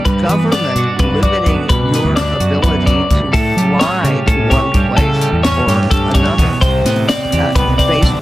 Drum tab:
HH |xxxxxxx|xxxxxxx|xxxxxxx|xxxxxxx|
SD |--o----|-oo----|--o--o-|--oo---|
BD |o---ooo|o---ooo|o---ooo|o---ooo|

HH |xxxxxxx|
SD |-oo--oo|
BD |o---ooo|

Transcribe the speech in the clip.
government limiting your ability to fly to one place or another uh, based